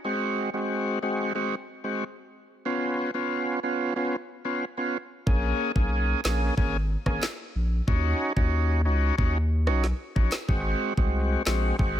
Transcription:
0.05 G#3 C4 F#4
0.54 G#3 C4 F#4
1.03 G#3 C4 F#4
1.35 G#3 C4 F#4
1.84 G#3 C4 F#4
2.65 B3 C#4 F4
3.14 B3 C#4 F4
3.63 B3 C#4 F4
3.96 B3 C#4 F4
4.45 B3 C#4 F4
4.77 B3 C#4 F4
5.26 A#1 A#3 C#4 G#4, kick
5.75 B1 A#3 C#4 G#4, kick
6.24 A#1 A#3 C#4 G#4, snare, clap
6.57 G#1 A#3 C#4 G#4, kick
7.06 G#1 A#3 C#4 G#4, kick, cross-stick
7.23 snare, clap
7.55 A#1
7.87 D#2 C#4 D#4 F#4, kick
8.36 D#2 C#4 D#4 F#4, kick
8.85 C#2 C#4 D#4 F#4
9.18 D#2 C#4 D#4 F#4, kick
9.67 B1 C#4 D#4 F#4, cross-stick
9.84 snare
10.16 A#1 C#4 D#4 F#4, kick
10.32 snare, clap
10.48 G#1 G#3 C4 F#4, kick
10.97 C2 G#3 C4 F#4, kick
11.46 A#1 G#3 C4 F#4, snare, clap
11.79 G#1 G#3 C4 F#4, kick

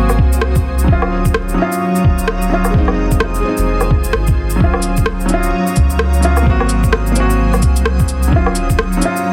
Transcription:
Already playing: G#1 A#3 C4 F#4 C5 G#5 D#6
0.09 low woodblock, shaker
0.18 C2, kick
0.33 shaker
0.41 cross-stick
0.56 kick, shaker
0.79 shaker
0.84 F#3 C#5 A#5
0.88 D#1 C#4, kick
0.92 F4
1.02 low woodblock
1.25 kick, shaker
1.34 cross-stick
1.49 shaker
1.54 F#3 C#4
1.62 F4
1.72 shaker
1.96 shaker
2.04 D#1, kick
2.18 shaker
2.28 cross-stick
2.42 shaker
2.50 F#3 C#4 F4
2.65 low woodblock, shaker
2.70 F1 G#3 F4 C5 G#5
2.74 C4 D#4, kick
2.88 low woodblock
3.11 kick, shaker
3.20 cross-stick
3.34 shaker
3.40 G#3
3.44 C4 D#4
3.57 F1, shaker
3.81 low woodblock, shaker
3.91 kick
4.04 shaker
4.13 G#1, cross-stick
4.27 kick, shaker
4.50 shaker
4.56 F#3
4.60 D#1 F#3 C#4 F4 C#5 A#5 D#6, kick
4.74 low woodblock
4.82 cabasa
4.97 kick, shaker
5.06 cross-stick
5.20 shaker
5.26 F#3, cabasa
5.30 C#4 F4
5.43 shaker
5.67 shaker
5.76 C#2, kick, cabasa
5.90 shaker
5.99 cross-stick
6.14 shaker
6.21 F#3 C#4 F4, cabasa
6.37 low woodblock, shaker
6.42 A#3 C4
6.46 G#1 F#4 C5 G#5, kick
6.60 low woodblock
6.69 cabasa
6.84 kick, shaker
6.93 cross-stick
7.07 shaker
7.12 A#3
7.16 C4, cabasa
7.20 F#4
7.30 shaker
7.54 low woodblock, shaker
7.62 C2, kick, cabasa
7.76 cabasa, shaker
7.86 cross-stick
8.00 kick, shaker
8.08 cabasa
8.23 shaker
8.28 F#3 A#5
8.32 D#1 C#4 F4 C#5, kick
8.46 low woodblock
8.55 cabasa
8.70 kick, shaker
8.79 cross-stick
8.92 shaker
8.97 F#3
9.01 C#4, cabasa
9.05 F4
9.16 shaker

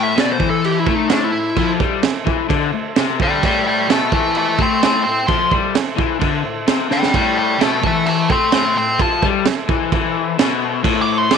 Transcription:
Already playing: A2 A4 C5 E5
0.03 E5
0.16 B2 D5, snare, crash
0.32 C5
0.40 E3, kick
0.50 A4
0.64 G4, crash
0.79 E4
0.86 A3, kick
0.96 D#4
1.09 A2 D4, snare, crash
1.24 E4
1.33 A2
1.56 F3, kick, crash
1.80 G3, kick
2.03 muted overdriven electric guitar stroke, snare, crash
2.26 E3, kick
2.49 D3, kick, crash
2.73 A2
2.96 C3, snare, crash
3.20 D3 D5, kick
3.24 G5
3.43 A2 A4 D5 G5, kick, crash
3.48 C5 E5
3.68 D5 G5
3.89 B2 E5 A5, snare, crash
4.01 snare
4.12 E3 E5 A5, kick
4.35 E5 A5, crash
4.59 A3 G5 C6, kick
4.83 A2 G5 C6, snare, crash
5.03 A2 G5 C6
5.27 F3 C6, kick, crash
5.51 G3, kick
5.75 muted overdriven electric guitar stroke, snare, crash
5.97 E3, kick
6.20 D3, kick, crash
6.45 A2
6.67 C3, snare, crash
6.79 snare
6.90 D3 D5 G5, snare
7.03 snare
7.14 A2 A4 D5 G5, kick, crash
7.20 C5 E5
7.38 D5 G5
7.59 B2 E5 A5, snare, crash
7.82 E3, kick
7.87 E5 A5
8.06 E5 A5, crash
8.30 A3 G5 C6, kick
8.52 A2 G5 C6, snare, crash
8.76 A2 G5 C6
8.99 F3 A5, kick, crash
9.22 G3, kick
9.45 muted overdriven electric guitar stroke, snare, crash
9.69 E3, kick
9.92 E3, kick, crash
10.39 B2, snare, crash
10.80 A2 A4 C5
10.84 E5, kick, crash
11.02 D6
11.18 C6
11.31 B2 D6, snare, crash

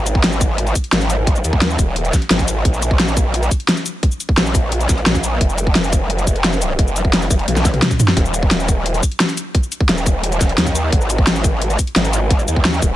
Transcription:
Already playing: G#1
0.06 closed hi-hat, cabasa
0.15 kick
0.24 snare, closed hi-hat
0.32 cabasa
0.41 kick, closed hi-hat, cabasa
0.58 closed hi-hat
0.67 closed hi-hat, cabasa
0.75 kick, closed hi-hat, cabasa
0.84 closed hi-hat
0.93 G#1, snare, closed hi-hat
1.01 closed hi-hat, cabasa
1.10 closed hi-hat, cabasa
1.27 kick, closed hi-hat
1.36 cabasa
1.44 D#2, closed hi-hat, cabasa
1.53 kick
1.62 snare, closed hi-hat
1.70 cabasa
1.79 D#1, kick, closed hi-hat, cabasa
1.96 closed hi-hat
2.05 closed hi-hat, cabasa
2.13 kick, snare, closed hi-hat, cabasa
2.22 closed hi-hat
2.30 G#1, snare, closed hi-hat
2.39 kick, closed hi-hat, cabasa
2.48 closed hi-hat, cabasa
2.65 A#1, kick, closed hi-hat
2.74 cabasa
2.82 closed hi-hat, cabasa
2.91 kick
3.00 snare, closed hi-hat
3.08 cabasa
3.17 kick, closed hi-hat, cabasa
3.34 closed hi-hat
3.43 closed hi-hat, cabasa
3.51 kick, closed hi-hat, cabasa
3.60 closed hi-hat
3.69 snare, closed hi-hat
3.77 closed hi-hat, cabasa
3.86 closed hi-hat, cabasa
4.03 kick, closed hi-hat
4.12 cabasa
4.20 closed hi-hat, cabasa
4.29 kick
4.37 A#1, snare, closed hi-hat
4.46 cabasa
4.55 kick, closed hi-hat, cabasa
4.72 closed hi-hat
4.80 closed hi-hat, cabasa
4.89 A#1, kick, snare, closed hi-hat, cabasa
4.98 closed hi-hat
5.06 A#1, snare, closed hi-hat
5.15 kick, closed hi-hat, cabasa
5.24 closed hi-hat, cabasa
5.41 F1, kick, closed hi-hat
5.49 cabasa
5.58 closed hi-hat, cabasa
5.67 kick
5.75 snare, closed hi-hat
5.84 cabasa
5.93 kick, closed hi-hat, cabasa
6.10 closed hi-hat
6.18 closed hi-hat, cabasa
6.27 F1, kick, closed hi-hat, cabasa
6.36 closed hi-hat
6.44 snare, closed hi-hat
6.53 closed hi-hat, cabasa
6.62 closed hi-hat, cabasa
6.79 F1, kick, closed hi-hat
6.88 cabasa
6.96 closed hi-hat, cabasa
7.05 kick
7.13 snare, closed hi-hat
7.22 cabasa
7.30 F1, kick, closed hi-hat, cabasa
7.39 closed hi-hat
7.48 B1, closed hi-hat, high tom
7.56 snare, closed hi-hat, cabasa
7.65 kick, snare, closed hi-hat, cabasa
7.74 closed hi-hat, mid tom
7.82 snare, closed hi-hat, mid tom
7.91 kick, closed hi-hat, cabasa
8.00 closed hi-hat, mid tom, cabasa
8.08 snare
8.17 D#1, kick, closed hi-hat
8.25 cabasa
8.34 closed hi-hat, cabasa
8.43 kick
8.51 snare, closed hi-hat
8.60 cabasa
8.68 kick, closed hi-hat, cabasa
8.86 closed hi-hat
8.94 closed hi-hat, cabasa
9.03 kick, closed hi-hat, cabasa
9.12 closed hi-hat
9.20 snare, closed hi-hat
9.29 closed hi-hat, cabasa
9.37 closed hi-hat, cabasa
9.55 kick, closed hi-hat
9.63 cabasa
9.72 closed hi-hat, cabasa
9.80 kick
9.89 D#1, snare, closed hi-hat
9.98 cabasa
10.06 kick, closed hi-hat, cabasa
10.24 closed hi-hat
10.32 closed hi-hat, cabasa
10.41 D#1, kick, snare, closed hi-hat, cabasa
10.49 closed hi-hat
10.58 D#2, snare, closed hi-hat
10.67 kick, closed hi-hat, cabasa
10.75 closed hi-hat, cabasa
10.92 G#1, kick, closed hi-hat
11.01 cabasa
11.10 closed hi-hat, cabasa
11.18 kick
11.27 snare, closed hi-hat
11.36 cabasa
11.44 kick, closed hi-hat, cabasa
11.62 closed hi-hat
11.70 closed hi-hat, cabasa
11.79 kick, closed hi-hat, cabasa
11.87 closed hi-hat
11.96 G#1, snare, closed hi-hat
12.05 closed hi-hat, cabasa
12.13 closed hi-hat, cabasa
12.31 kick, closed hi-hat
12.39 cabasa
12.48 D#2, closed hi-hat, cabasa
12.56 kick
12.65 snare, closed hi-hat
12.74 cabasa
12.82 D#1, kick, closed hi-hat, cabasa

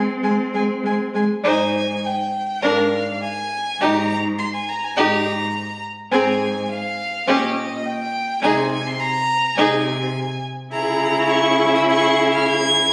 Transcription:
Already playing: C4
0.23 G#3 G#5 C6
0.53 G#3 G#5 C6
0.83 G#3 G#5 C6
1.14 G#3 G#5 C6
1.44 G#2 D#4 C5 G#5
2.05 G5
2.62 G#2 D4 A#4 F5
3.22 G#5
3.80 G#2 D#4 G4 A#5
4.09 A#5
4.38 C6
4.54 G#5
4.69 A#5
4.84 G#5
4.97 G#2 D#4 G4 A#5
6.12 G#2 C4 G#4 G#5
6.18 A#5
6.25 G#5
6.70 F5
7.27 A#2 C#4 G4 D#5
7.85 G5
8.41 C3 D#4 G#4 G#5
8.70 G#5
8.86 C6
9.00 A#5
9.56 C3 D#4 G#4 G#5
10.72 C#3 E4 G#4 A#5
11.30 C#6
11.75 E6
11.89 C#6
12.33 F6
12.47 G#6

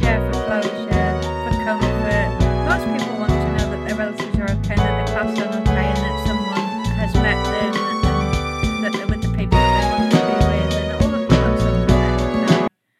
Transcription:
0.02 B1 B3 F#4 A#4 C#5 D#5, kick, closed hi-hat, muted conga
0.31 B3 F#4 A#4 C#5 D#5 F#5, closed hi-hat
0.48 muted fingered electric bass stroke, high conga
0.62 cross-stick, closed hi-hat
0.78 high conga
0.91 D#2 B3 F#4 A#4 C#5 D#5 F#5, kick, cross-stick, closed hi-hat, low conga
1.08 low conga
1.21 A#5, closed hi-hat, muted conga
1.51 kick, closed hi-hat, high conga
1.66 high conga
1.79 B1 B3 F#4 A4 C#5 D#5 A5, cross-stick, closed hi-hat, muted conga
1.97 high conga
2.10 A#1, closed hi-hat, muted conga
2.26 low conga
2.39 B1 B2 B3 F#4 G#4 D5 E5 G#5, kick, closed hi-hat
2.68 B2 B3 F#4 G#4 D5 E5, closed hi-hat, muted conga
2.86 muted fingered electric bass stroke, high conga
2.99 F#5, cross-stick, closed hi-hat
3.16 high conga
3.28 D2 B2 B3 F#4 G#4 D5 E5, kick, closed hi-hat, muted conga, low conga
3.46 E5, low conga
3.58 kick, closed hi-hat, muted conga
3.88 closed hi-hat, muted conga, high conga
4.05 high conga
4.18 cross-stick, closed hi-hat, muted conga
4.34 kick, high conga
4.48 G#1, closed hi-hat
4.63 closed hi-hat, low conga
4.77 A1 A3 G#4 B4 C#5 F#5, kick, closed hi-hat
5.06 A3 G#4 B4 C#5 E5, closed hi-hat, muted conga
5.23 muted fingered electric bass stroke, high conga
5.36 cross-stick, closed hi-hat, muted conga
5.52 closed hi-hat, high conga
5.65 C#2 A3 G#4 B4 C#5 F#5 G#5, kick, closed hi-hat, low conga
5.83 low conga
5.96 B5, closed hi-hat, muted conga
6.25 kick, closed hi-hat, muted conga, high conga
6.41 high conga
6.55 A5, cross-stick, closed hi-hat, muted conga
6.72 high conga
6.79 B5
6.84 A#1 A5, closed hi-hat, muted conga
7.00 cross-stick, low conga
7.14 B1 B3 G4 A4 D5 F#5 B5, kick, closed hi-hat, muted conga
7.44 B3 G4 A4 D5 F#5, closed hi-hat
7.61 muted fingered electric bass stroke, high conga
7.73 C#6, cross-stick, closed hi-hat, muted conga
7.91 high conga
8.03 D2 B3 G4 A4 D5 F#5, kick, cross-stick, closed hi-hat, muted conga, low conga
8.19 D6, low conga
8.33 kick, closed hi-hat
8.63 kick, closed hi-hat, muted conga, high conga
8.79 high conga
8.93 cross-stick, closed hi-hat, muted conga
9.09 kick, high conga
9.22 A#1, closed hi-hat, muted conga
9.38 low conga
9.52 B1 B3 F#4 A#4 C#5 D#5 A#5, kick, crash
9.82 G#5, closed hi-hat
9.98 muted fingered electric bass stroke, high conga
10.11 B3 F#4 A#4 C#5 D#5 F#5, snare, closed hi-hat, muted conga
10.28 high conga
10.41 D#2 D#5, kick, closed hi-hat
10.57 low conga
10.71 closed hi-hat, muted conga
11.00 C#5, kick, closed hi-hat, muted conga, high conga
11.16 high conga
11.29 B1 B3 F#4 A4 B4 C#5 D#5, snare, closed hi-hat
11.46 high conga
11.60 A#1 C#5, closed hi-hat
11.75 low conga
11.87 B1 B2 B3 D4 F#4 G#4 D5 E5, kick, closed hi-hat, muted conga
12.18 C#5, closed hi-hat, muted conga
12.34 muted fingered electric bass stroke, high conga
12.47 B2 B3 D4 F#4 G#4 E5, snare, closed hi-hat
12.64 high conga

